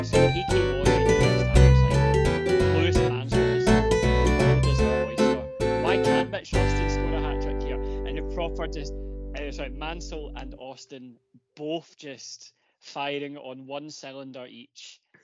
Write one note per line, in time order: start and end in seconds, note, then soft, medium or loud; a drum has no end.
0.00 0.12 A1 medium
0.13 0.33 F1 medium
0.13 0.24 F3 medium
0.13 0.24 C4 medium
0.13 0.24 D#4 medium
0.13 0.24 A4 medium
0.13 0.50 G5 loud
0.34 muted upright bass stroke soft
0.48 0.83 G1 medium
0.48 0.69 D3 medium
0.48 0.69 F#3 medium
0.48 0.70 B3 medium
0.48 0.70 D4 medium
0.48 0.86 F#4 medium
0.48 0.70 G4 medium
0.84 1.18 A1 medium
0.84 0.95 D3 loud
0.84 0.95 F#3 loud
0.84 0.96 B3 loud
0.84 0.95 D4 medium
0.84 0.96 G4 loud
0.84 1.05 A4 medium
1.05 1.20 B3 soft
1.05 1.19 D4 medium
1.05 1.19 G4 medium
1.05 1.21 B4 loud
1.19 1.53 B1 medium
1.19 1.40 D3 medium
1.19 1.40 F#3 medium
1.19 1.40 B3 medium
1.19 1.40 D4 medium
1.19 1.40 G4 medium
1.23 1.56 D5 medium
1.54 1.88 C2 medium
1.54 1.66 D3 medium
1.54 1.66 F#3 loud
1.54 1.66 B3 loud
1.54 1.66 D4 medium
1.54 1.66 G4 medium
1.54 1.92 B4 medium
1.89 2.23 C#2 medium
1.89 2.10 C#3 medium
1.89 2.10 E3 medium
1.89 2.11 B3 medium
1.89 2.11 C#4 medium
1.89 2.11 G4 medium
1.94 2.13 A4 medium
2.14 2.45 G4 medium
2.24 2.59 E2 medium
2.24 2.36 C#3 medium
2.24 2.36 E3 medium
2.24 2.36 B3 medium
2.24 2.36 C#4 medium
2.24 2.36 G4 loud
2.46 2.59 B3 soft
2.46 2.59 C#4 soft
2.46 3.14 F#4 medium
2.46 2.59 G4 soft
2.59 2.94 F#2 medium
2.59 2.80 C#3 medium
2.59 2.80 E3 medium
2.59 2.80 A#3 medium
2.59 2.80 C#4 medium
2.59 2.81 F#4 medium
2.95 3.30 A#2 medium
2.95 3.06 C#3 medium
2.95 3.06 E3 medium
2.95 3.06 A#3 medium
2.95 3.06 C#4 medium
2.95 3.06 F#4 medium
3.31 3.59 B1 medium
3.31 3.52 B2 medium
3.31 3.52 F#3 medium
3.31 3.52 A3 medium
3.31 3.52 D4 medium
3.31 3.52 F#4 medium
3.31 3.68 F#4 medium
3.67 3.97 A1 medium
3.67 3.78 B2 loud
3.67 3.77 F#3 medium
3.67 3.77 A3 loud
3.67 3.78 D4 medium
3.67 3.78 F#4 medium
3.67 3.88 A4 medium
3.91 4.24 B4 loud
4.02 4.34 B1 medium
4.02 4.24 B2 medium
4.02 4.24 F#3 medium
4.02 4.24 A3 medium
4.02 4.24 D4 medium
4.02 4.23 F#4 medium
4.24 4.38 A3 soft
4.24 4.39 D4 soft
4.24 4.39 F#4 soft
4.24 4.63 D5 medium
4.39 4.72 C2 medium
4.39 4.51 B2 medium
4.39 4.51 F#3 medium
4.39 4.51 A3 loud
4.39 4.51 D4 medium
4.39 4.51 F#4 medium
4.63 6.02 C5 medium
4.78 5.44 D2 medium
4.78 5.01 D3 medium
4.78 5.01 A3 medium
4.78 5.01 C4 medium
4.78 5.02 F#4 medium
4.78 5.02 A4 medium
5.18 5.31 D3 medium
5.18 5.31 A3 medium
5.18 5.31 C4 medium
5.18 5.31 F#4 medium
5.18 5.31 A4 loud
5.60 6.35 A1 medium
5.60 5.86 D3 medium
5.60 5.86 A3 medium
5.60 5.86 C4 medium
5.60 5.86 F#4 medium
5.60 5.85 A4 medium
5.86 6.04 C4 soft
5.86 6.04 F#4 soft
5.86 6.04 A4 medium
6.04 6.19 D3 medium
6.04 6.20 A3 medium
6.04 6.20 C4 medium
6.04 6.20 F#4 medium
6.04 6.20 A4 loud
6.52 10.48 G1 medium
6.52 10.53 G2 medium
6.52 10.54 D3 medium
6.52 10.55 B3 medium
6.52 10.55 D4 medium
6.52 10.49 G4 medium
6.52 10.55 G4 medium